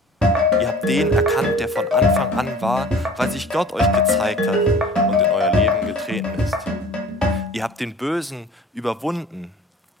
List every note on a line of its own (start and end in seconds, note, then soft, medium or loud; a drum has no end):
0.21 0.38 F5 medium
0.21 bombo rim soft
0.21 bombo low medium
0.21 cowbell medium
0.21 high conga soft
0.21 djembe bass medium
0.21 low conga medium
0.35 0.53 D#5 medium
0.35 bombo rim medium
0.35 cowbell soft
0.35 djembe tone soft
0.52 0.83 C5 medium
0.52 djembe slap medium
0.52 high conga medium
0.67 cowbell soft
0.83 0.98 A#4 medium
0.83 low conga medium
0.97 1.14 G#4 medium
0.97 cowbell soft
0.97 djembe slap soft
0.97 djembe tone medium
1.11 1.29 G#4 medium
1.11 bombo low medium
1.11 cowbell soft
1.11 djembe bass medium
1.26 1.42 A#4 medium
1.26 bombo rim medium
1.41 1.74 A#4 medium
1.41 cowbell soft
1.41 djembe slap medium
1.41 high conga medium
1.41 low conga medium
1.57 djembe tone soft
1.76 1.89 C5 medium
1.87 1.97 D#5 medium
1.87 djembe slap soft
2.02 2.59 F5 medium
2.02 bombo rim soft
2.02 bombo low loud
2.02 cowbell medium
2.02 high conga soft
2.02 low conga medium
2.02 djembe bass medium
2.16 bombo rim medium
2.16 cowbell soft
2.32 djembe slap medium
2.32 high conga medium
2.47 cowbell soft
2.47 djembe slap soft
2.61 low conga medium
2.76 cowbell soft
2.76 djembe slap soft
2.76 djembe tone medium
2.91 bombo low medium
2.91 cowbell soft
2.91 djembe bass medium
3.05 bombo rim medium
3.21 cowbell soft
3.21 djembe slap medium
3.21 high conga medium
3.21 low conga medium
3.35 djembe tone soft
3.50 cowbell soft
3.66 djembe slap soft
3.79 3.95 F5 loud
3.79 bombo rim soft
3.79 bombo low medium
3.79 cowbell medium
3.79 high conga soft
3.79 low conga medium
3.79 djembe bass medium
3.93 4.08 D#5 medium
3.93 bombo rim medium
3.93 cowbell soft
3.93 djembe tone soft
4.09 4.39 C5 medium
4.09 djembe slap medium
4.09 high conga medium
4.23 cowbell soft
4.23 djembe slap soft
4.38 4.53 A#4 medium
4.38 low conga medium
4.53 4.98 G#4 medium
4.53 cowbell soft
4.53 djembe slap soft
4.66 bombo low medium
4.66 cowbell soft
4.66 djembe bass medium
4.81 bombo rim medium
4.95 5.10 F5 medium
4.95 cowbell soft
4.95 djembe slap medium
4.95 high conga medium
4.95 low conga medium
5.11 5.39 D#5 medium
5.11 djembe tone soft
5.24 cowbell soft
5.40 5.55 F5 medium
5.40 djembe slap soft
5.53 6.90 D#5 medium
5.53 bombo low loud
5.53 cowbell medium
5.53 low conga medium
5.53 djembe bass medium
5.67 bombo rim medium
5.67 cowbell soft
5.67 djembe tone soft
5.82 djembe slap medium
5.82 high conga medium
5.96 bombo rim soft
5.96 cowbell soft
6.10 bombo rim soft
6.10 low conga medium
6.24 bombo rim soft
6.24 cowbell soft
6.24 djembe tone soft
6.38 bombo low medium
6.38 cowbell soft
6.38 djembe bass medium
6.53 bombo rim medium
6.66 bombo rim soft
6.66 cowbell soft
6.66 djembe slap medium
6.66 high conga medium
6.66 low conga medium
6.80 djembe tone soft
6.80 low conga soft
6.94 cowbell soft
6.94 djembe slap soft
6.94 high conga soft
7.09 high conga medium
7.21 7.34 G#5 medium
7.21 bombo low medium
7.21 cowbell medium
7.21 low conga medium
7.21 djembe bass medium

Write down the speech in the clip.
Ihr habt den erkannt, der von Anfang an war, weil sich Gott euch gezeigt hat und in euer Leben getreten ist. Ihr habt den Bösen überwunden.